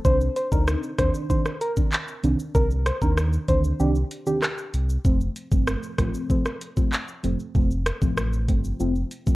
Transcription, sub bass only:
0.05 C2
0.52 D2
0.99 D#2
2.24 C2
2.55 C2
3.02 D#2
3.49 D2
3.80 C2
4.74 C2
5.05 F1
5.52 G1
5.99 A1
7.24 F1
7.55 F1
8.02 A1
8.49 G1
8.80 F1

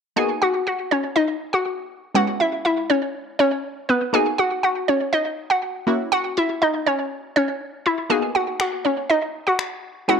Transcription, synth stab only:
0.16 A#3 B3 D#4 F#4
2.15 G#3 B3 C#4 E4
4.13 A#3 B3 D#4 F#4
5.87 A#3 C#4 E4 F#4
8.10 A#3 B3 D#4 F#4
10.08 G#3 B3 C#4 E4

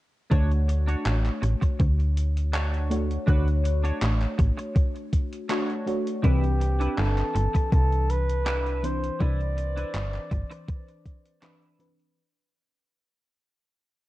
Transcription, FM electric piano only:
0.30 A3 D4 F#4 C#5
2.90 A3 D4 F#4 C#5
3.26 A3 D4 F#4 C#5
5.49 A3 D4 F#4 C#5
5.86 A3 D4 F#4 C#5
6.22 E3 C4 D4 B4
8.83 E3 C4 D4 C5
9.19 E3 C4 D4 B4
11.42 E3 C4 D4 B4
11.79 E3 C4 D4 B4

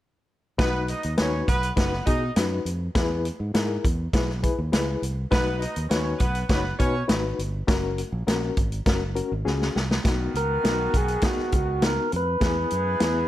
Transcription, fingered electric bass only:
0.59 B1
1.05 D#2
1.20 D#2
1.48 B1
1.77 F#1
2.07 B2
2.36 F#2
2.65 F2
2.96 E2
3.40 G#2
3.55 G#2
3.85 E2
4.13 B1
4.58 D#2
4.73 C#2
5.02 C2
5.32 B1
5.77 D#2
5.91 D#2
6.21 B1
6.50 F#1
6.80 B2
7.09 G#1
7.39 G1
7.68 F#1
8.12 A#1
8.27 A#1
8.57 G#1
8.87 F#1
9.32 G#1
9.46 C#2
9.76 C2
10.05 B1
10.34 C#2
10.65 B1
10.94 B1
11.39 muted fingered electric bass stroke
11.53 C#2
12.13 F2
12.41 E2
12.72 F#2
13.01 E2

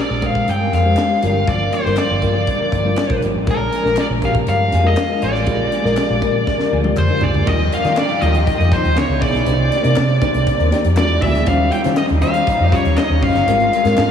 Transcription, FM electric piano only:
Already playing: G#3 D4 G4 C5
0.21 G#3 D4 G4 A#4
0.85 G#3 D4 G4 C5
1.09 G#3 D4 G4 C5
1.22 G3 D4 F4 A#4
1.85 G3 D4 F4 A#4
2.22 G3 D4 F4 A#4
2.85 G3 D4 F4 A#4
3.09 G3 D4 F4 A#4
3.46 G#3 D4 F4 A#4
3.84 G#3 D4 F4 A#4
4.22 G#3 D4 F4 G4
4.84 G#3 D4 F4 A#4
5.08 G#3 D4 F4 A#4
5.46 G#3 D4 F4 G4
5.83 G#3 D4 F4 A#4
6.21 G#3 D4 F4 A#4
6.83 G#3 D4 F4 G4
7.10 G#3 D4 F4 A#4
7.46 G3 D#4 F4 D5
7.84 G3 D#4 F4 D5
8.21 G3 D#4 F4 D#5
8.71 G3 D#4 F4 D5
8.95 B3 D#4 E4 C#5
9.20 B3 D#4 E4 G#4
9.45 A#3 D4 D#4 C5
9.83 A#3 D4 D#4 D5
10.21 A#3 D4 D#4 C5
10.71 A#3 D4 D#4 G4
10.96 G#3 E4 F#4 D5
11.22 G#3 E4 F#4 D5
11.46 G3 C#4 F4 C5
11.84 G3 C#4 F4 C5
12.21 G3 C#4 F4 C5
12.71 G3 C#4 F4 G4
13.21 G3 C#4 F4 D#5
13.47 G#3 C4 F4 A#4
13.84 G#3 C4 F4 A#4

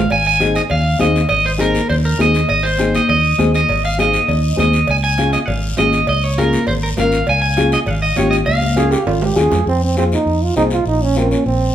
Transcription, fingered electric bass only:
0.11 G#1
0.70 D#2
1.00 D#2
1.30 G#1
1.90 D#2
2.19 D#2
2.50 G#1
3.09 D#2
3.39 D#2
3.69 G#1
4.28 D#2
4.58 D#2
4.88 C#2
5.48 G#1
5.78 G#1
6.08 C#2
6.67 G#1
6.97 G#1
7.28 C#2
7.87 G#1
8.17 G#1
8.46 C#2
9.07 G#1
9.36 D#2
9.52 F2
9.66 F2
10.26 F2
10.56 C2
10.86 A#1
11.46 A#1

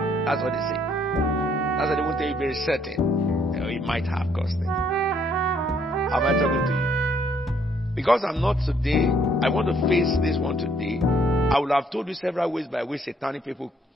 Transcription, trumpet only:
0.00 A4
0.28 E4
0.89 G4
1.22 F#4
4.67 F#4
4.90 G4
5.13 E4
5.32 F#4
5.57 D#4
5.78 E4
5.94 G4
6.07 B4
6.19 D5
6.45 C5
6.67 B4
11.08 A4

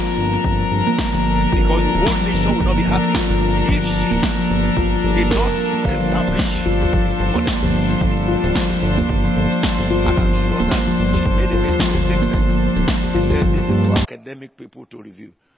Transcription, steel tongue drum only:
Already playing: F4
0.45 F3
0.60 F3
0.87 A#3
1.14 F3
1.52 F4
2.06 F3
2.22 F3
2.49 A#3
2.76 F3
3.15 F4
3.69 F3
3.84 F3
4.11 A#3
4.38 F3
4.77 F4
5.04 F3
5.19 A#3
5.31 A#4
5.73 A#3
6.00 F3
6.66 F4
6.93 F3
7.08 F3
7.35 A#3
7.63 F3
8.28 F4
8.55 F3
8.71 F3
8.98 A#3
9.25 F3
9.90 F4
10.18 F3
10.33 F3
10.60 A#3
10.87 F3
11.53 F4
11.79 F3
11.95 F3
12.22 A#3
12.49 F3
13.15 F4
13.42 F3
13.57 F3
13.69 A#3
13.84 G3

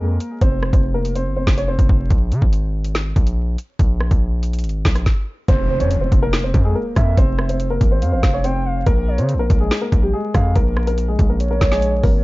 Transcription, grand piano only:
0.00 A#3 A#4
0.41 C4 C5
0.73 C4 C5
0.94 A#3 A#4
1.15 C4 C5
1.36 C4 C5
1.58 C#4 C#5
1.68 C4 C5
5.49 C4 C5
5.80 C#4 C#5
6.01 C4 C5
6.23 A#3 A#4
6.44 C4 C5
6.65 G#3 G#4
6.75 A#3 A#4
7.18 C4 C5
7.49 C4 C5
7.70 A#3 A#4
7.91 C4 C5
8.12 C4 C5
8.34 C#4 C#5
8.44 C4 C5
8.86 A#3 A#4
9.18 C4 C5
9.39 A#3 A#4
9.60 G#3 G#4
9.82 A#3 A#4
10.03 G3 G4
10.13 G#3 G#4
10.56 A#3 A#4
10.87 A#3 A#4
11.08 G#3 G#4
11.30 A#3 A#4
11.51 A#3 A#4
11.72 G#3 G#4
12.03 A#3 A#4

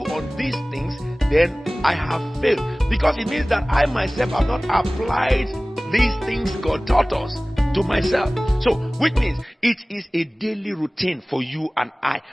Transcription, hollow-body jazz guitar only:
0.05 C#5
0.53 B4
1.21 D4
1.66 F#4
2.11 A4
2.58 A4
2.81 B4
4.41 E4
4.63 F#4
5.31 G4
5.78 B4
5.99 A4
6.22 G4
6.90 F#4
7.58 D4
7.93 E4
8.04 F#4
8.37 A4
9.17 B4

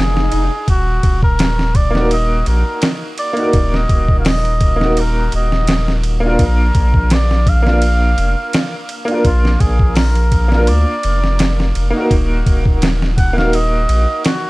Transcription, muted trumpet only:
Already playing: G#4
0.70 F#4
1.24 A#4
1.76 D5
2.13 D#5
2.48 A#4
3.19 D5
3.76 D#5
4.20 F5
4.28 D#5
5.00 A#4
5.36 D#5
6.44 A#4
7.13 D5
7.49 F5
9.26 F4
9.60 G#4
9.96 A#4
10.68 D5
13.18 F#5
13.38 F5
13.55 D#5
14.26 F#4

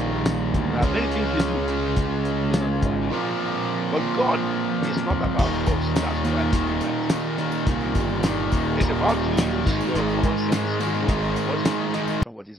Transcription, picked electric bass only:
Already playing: A#1
0.55 D2
0.83 C#2
1.97 C#2
2.83 G#1
5.39 D#1
5.68 D#2
6.53 D#1
7.67 C2
7.95 G1
8.53 D#1
8.81 D#1
9.67 G#1
9.94 G#1
10.24 G#2
11.08 G#1

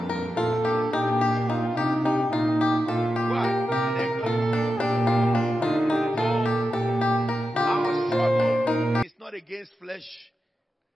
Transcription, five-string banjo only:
0.09 A#4
0.37 F4
0.65 G4
0.93 D#4
1.21 G4
1.50 D#4
1.77 G4
2.05 D#4
2.33 F4
2.61 G4
2.88 A4
3.16 G4
3.44 A#4
3.72 G4
3.99 A#4
4.26 F4
4.53 D4
4.80 D4
5.07 F4
5.35 D4
5.62 F4
5.90 D#4
6.17 F4
6.46 G4
6.73 A4
7.01 G4
7.29 A#4
7.56 G4
7.85 A#4
8.12 F4
8.40 D4
8.67 D#4
8.95 G4

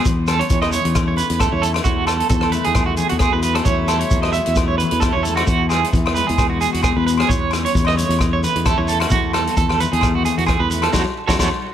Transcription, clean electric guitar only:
0.06 muted clean electric guitar stroke
0.28 A4
0.39 C#5
0.62 D#5
0.72 C#5
1.08 C#5
1.17 B4
1.40 A4
1.52 C#5
1.62 A4
1.74 muted clean electric guitar stroke
1.84 F#4
2.07 A4
2.30 A4
2.52 B4
2.65 G#4
2.86 F#4
2.97 G#4
3.09 F#4
3.19 G#4
3.33 B4
3.42 B4
3.55 A4
3.65 C#5
3.88 A4
3.99 C#5
4.22 D#5
4.33 E5
4.68 C#5
4.78 B4
5.00 A4
5.13 C#5
5.23 A4
5.36 F#4
5.47 F#4
5.69 G#4
5.92 muted clean electric guitar stroke
6.14 B4
6.27 G#4
6.50 F#4
6.61 G#4
6.73 F#4
6.83 G#4
6.96 B4
7.07 B4
7.19 G#4
7.29 C#5
7.65 C#5
7.87 D#5
7.97 C#5
8.33 C#5
8.44 B4
8.66 A4
8.78 C#5
8.88 A4
9.01 F#4
9.11 F#4
9.34 A4
9.57 A4
9.80 B4
9.92 G#4
10.15 F#4
10.25 G#4
10.38 F#4
10.46 G#4
10.60 B4
10.71 B4
10.83 A4
10.93 F#4 A4 C#5
11.27 F#4 A4 C#5
11.39 F#4 A4 C#5

